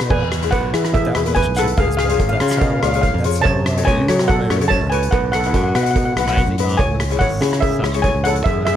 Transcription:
Already playing: D#4 F#4 B4
0.10 E2 B4 G#5, kick, crash, cowbell
0.32 cross-stick, closed hi-hat
0.42 E4 G#4 B4, closed hi-hat
0.51 B1 B4 F#5, kick, closed hi-hat, cowbell
0.73 E3 E4 G#4 B4, cross-stick, closed hi-hat
0.85 cross-stick, closed hi-hat
0.94 G#4 E5, kick, closed hi-hat, cowbell
1.15 E2 E4 G#4 B4, cross-stick, closed hi-hat
1.26 E4 G#4 B4, closed hi-hat
1.35 B4 G#5, kick, closed hi-hat, cowbell
1.47 B1
1.57 E4 G#4 A4 B4 F#5, closed hi-hat
1.68 closed hi-hat
1.77 C#2 G#4 F5, kick, closed hi-hat, cowbell
1.97 G#4 F5, cross-stick, closed hi-hat
2.06 F4 F5, closed hi-hat
2.10 G#4 C#5 F5
2.19 G#1 F5, kick, closed hi-hat, cowbell
2.29 F5
2.37 C#3 F4 F5, cross-stick, closed hi-hat
2.42 G#4 C#5 F5
2.50 F5, cross-stick, closed hi-hat
2.57 F5
2.61 F5, kick, closed hi-hat, cowbell
2.73 F5
2.80 C#2 F4 G#4 C#5 F5, cross-stick, closed hi-hat
2.88 F5
2.94 F4 G#4 C#5 F5, closed hi-hat
3.01 F5, kick, closed hi-hat, cowbell
3.14 F2
3.24 F4 G#4 C#5, closed hi-hat
3.35 closed hi-hat
3.42 F#2 C#5 A5, kick, closed hi-hat, cowbell
3.66 cross-stick, closed hi-hat
3.77 F#4 A4 C#5, closed hi-hat
3.85 C#2 C#5 G#5, kick, closed hi-hat, cowbell
4.08 F#3 F#4 A4 C#5, cross-stick, closed hi-hat
4.19 cross-stick, closed hi-hat
4.28 A4 F#5, kick, closed hi-hat, cowbell
4.50 F#2 F#4 A4 C#5, cross-stick, closed hi-hat
4.61 F#4 A4 C#5, closed hi-hat
4.68 C#5 A5, kick, closed hi-hat, cowbell
4.81 C#2
4.90 F#4 A4 B4 G#5, closed hi-hat
4.94 C#5
5.03 closed hi-hat
5.11 B1 B4 F#5, kick, closed hi-hat, cowbell
5.32 A4 F#5, cross-stick, closed hi-hat
5.41 F#5, closed hi-hat
5.45 D#4 F#4 B4 F#5
5.54 F#2 F#5, kick, closed hi-hat, cowbell
5.63 F#5
5.68 F#5
5.75 B2 D#4 F#4 B4 F#5, cross-stick, closed hi-hat
5.83 F#5, closed hi-hat
5.91 F#5
5.96 F#5, kick, closed hi-hat, cowbell
6.05 F#5
6.13 B1 F#5
6.17 D#4 F#4 B4 F#5, cross-stick, closed hi-hat
6.27 D#4 F#4 B4 F#5, cross-stick, closed hi-hat
6.36 F#5, kick, closed hi-hat, cowbell
6.47 F#2
6.58 D#4 F#4 B4, closed hi-hat
6.69 closed hi-hat
6.77 C#2 C#5 G#5, kick, closed hi-hat, cowbell
7.00 cross-stick, closed hi-hat
7.11 E4 G#4 C#5, closed hi-hat
7.19 G#1 C#5 F#5, kick, closed hi-hat, cowbell
7.41 C#3 E4 G#4 C#5, cross-stick, closed hi-hat
7.53 cross-stick, closed hi-hat
7.61 G#4 E5, kick, closed hi-hat, cowbell
7.82 C#2 E4 G#4 C#5, cross-stick, closed hi-hat
7.94 E4 G#4 C#5, closed hi-hat
8.02 C#5 G#5, kick, closed hi-hat, cowbell
8.15 C#2
8.24 E4 G#4 A4 C#5 F#5, closed hi-hat
8.36 closed hi-hat
8.44 F#2 G#4 E5, kick, closed hi-hat, cowbell
8.65 G#4 E5, cross-stick, closed hi-hat

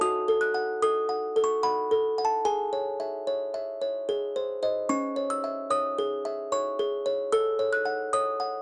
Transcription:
0.01 F#4 D#6
0.28 A4
0.41 F#6
0.54 F#5
0.82 A4 D#6
1.09 F#5
1.36 A4
1.44 C#6
1.63 F#5 B5
1.91 A4
2.18 F#5
2.25 A5
2.45 G#4 G#5
2.73 C#5
3.00 E5
3.27 C#5
3.54 E5
3.82 C#5
4.09 G#4
4.36 C5
4.63 C5 D#5
4.89 C#4 C#6
5.16 C#5
5.30 E6
5.44 E5
5.70 C#5 D#6
5.98 G#4
6.25 E5
6.52 C#5 C#6
6.79 G#4
7.06 C#5
7.32 A4 E6
7.59 C#5
7.73 F#6
7.85 F#5
8.13 C#5 D#6
8.40 F#5

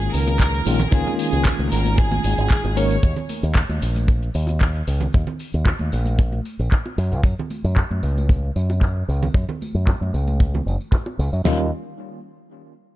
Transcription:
Already playing: D#3 G#3 A#3 C#4 F4 G#4
0.01 closed hi-hat, cabasa
0.14 C#2 A#4, open hi-hat, tambourine
0.27 closed hi-hat, tambourine, high bongo, cabasa
0.40 kick, clap, closed hi-hat, tambourine, cabasa
0.54 closed hi-hat, cabasa
0.66 A#1 D#3 G#3 A#3 C#4 F4, open hi-hat, tambourine
0.79 closed hi-hat, tambourine, low conga, cabasa
0.91 C#2 D#3 G#3 A#3 C#4 F4 G#4, kick, closed hi-hat, tambourine, cabasa
1.07 closed hi-hat, low conga, cabasa
1.18 G#4, open hi-hat, tambourine
1.33 C#2, closed hi-hat, tambourine, cabasa
1.45 kick, clap, closed hi-hat, tambourine, high bongo, cabasa
1.59 C#2, closed hi-hat, high conga, cabasa
1.71 G#1 A#4, open hi-hat, tambourine
1.85 closed hi-hat, tambourine, high bongo, high conga, cabasa
1.97 G#4, kick, closed hi-hat, tambourine, cabasa
2.11 closed hi-hat, high conga, low conga, cabasa
2.24 G#1, open hi-hat, tambourine
2.37 G#1, closed hi-hat, tambourine, cabasa
2.50 kick, clap, closed hi-hat, tambourine, cabasa
2.64 G#1, closed hi-hat, high bongo, cabasa
2.76 D#3 G#3 A#3 C#4 A#4 C#5, open hi-hat, tambourine
2.91 closed hi-hat, tambourine, cabasa
3.03 D#2, kick, closed hi-hat, tambourine, cabasa
3.16 closed hi-hat, low conga, cabasa
3.29 open hi-hat, tambourine, high conga
3.43 D#2, closed hi-hat, tambourine, cabasa
3.55 kick, clap, closed hi-hat, tambourine, cabasa
3.69 D#2, closed hi-hat, high conga, cabasa
3.82 A#1, open hi-hat, tambourine
3.95 closed hi-hat, tambourine, high conga, cabasa
4.08 kick, closed hi-hat, tambourine, cabasa
4.22 closed hi-hat, cabasa
4.34 D#2, open hi-hat, tambourine
4.47 closed hi-hat, tambourine, high bongo, cabasa
4.61 kick, clap, closed hi-hat, tambourine, cabasa
4.75 closed hi-hat, cabasa
4.87 C#2, open hi-hat, tambourine
5.01 closed hi-hat, tambourine, low conga, cabasa
5.13 D#2, kick, closed hi-hat, tambourine, cabasa
5.27 closed hi-hat, low conga, cabasa
5.39 open hi-hat, tambourine
5.53 D#2, closed hi-hat, tambourine, cabasa
5.66 kick, clap, closed hi-hat, tambourine, high bongo, cabasa
5.79 D#2, closed hi-hat, high conga, cabasa
5.92 A#1, open hi-hat, tambourine
6.05 closed hi-hat, tambourine, high conga, cabasa
6.18 kick, closed hi-hat, tambourine, cabasa
6.32 closed hi-hat, high conga, cabasa
6.45 open hi-hat, tambourine
6.59 A#1, closed hi-hat, tambourine, cabasa
6.72 kick, clap, tambourine
6.86 closed hi-hat, high bongo, cabasa
6.98 F#2, open hi-hat, tambourine
7.12 C#2, closed hi-hat, tambourine, cabasa
7.23 F#2, kick, closed hi-hat, tambourine
7.38 closed hi-hat, low conga, cabasa
7.50 open hi-hat, tambourine, high conga
7.64 F#2, closed hi-hat, tambourine, cabasa
7.77 kick, clap, closed hi-hat, tambourine
7.90 F#2, closed hi-hat, high conga, cabasa
8.03 C#2, open hi-hat, tambourine
8.17 closed hi-hat, tambourine, high conga, cabasa
8.29 kick, tambourine
8.43 closed hi-hat, cabasa
8.56 F#2, open hi-hat, tambourine
8.70 tambourine, high bongo, cabasa
8.81 kick, clap, tambourine
8.96 closed hi-hat, cabasa
9.08 C#2, open hi-hat, tambourine
9.22 closed hi-hat, tambourine, low conga
9.34 F#2, kick, tambourine, cabasa
9.49 open hi-hat, low conga
9.61 open hi-hat, tambourine, high conga
9.74 F#2, closed hi-hat, tambourine, cabasa
9.87 kick, clap, tambourine, high bongo
10.01 F#2, closed hi-hat, high conga
10.14 C#2, open hi-hat, tambourine
10.27 closed hi-hat, tambourine, high conga, cabasa
10.40 kick, tambourine
10.54 closed hi-hat, high bongo, high conga, low conga
10.66 F#1, open hi-hat, tambourine
10.80 closed hi-hat, tambourine, cabasa
10.92 kick, clap, tambourine
11.06 closed hi-hat, high bongo
11.19 C#2, open hi-hat, tambourine
11.33 F#2, closed hi-hat, tambourine
11.44 D#2 D#3 G3 A#3 C#4 F4, snare, floor tom, crash

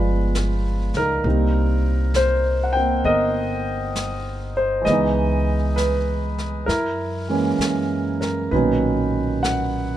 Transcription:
Already playing: G1 F3 G#3 B3 F4 B4 D5
0.35 snare, hi-hat pedal
0.94 C#2 A#4, snare
0.98 D#4
1.24 C2 G3 A#3 C4 D#4, brush sweep
2.14 C5, snare, hi-hat pedal
2.64 F#5
2.73 A#3 G5
2.77 C4
3.04 G1 A#4 D#5, brush sweep
3.96 snare, hi-hat pedal
4.57 C5
4.82 E3 G#3 D#5
4.86 C#2 B3 B4, brush sweep, snare
4.93 D#4
5.76 B4, snare, hi-hat pedal
6.38 snare
6.66 F#2 E4 A#4, brush sweep, snare
7.29 E3 G#3 A#3 C#4
7.59 F#2, snare, hi-hat pedal
8.21 A#4, snare
8.51 B1 A#2 D#3 F#3 C#4 D#4 B4, brush sweep
9.43 F#5, snare, hi-hat pedal

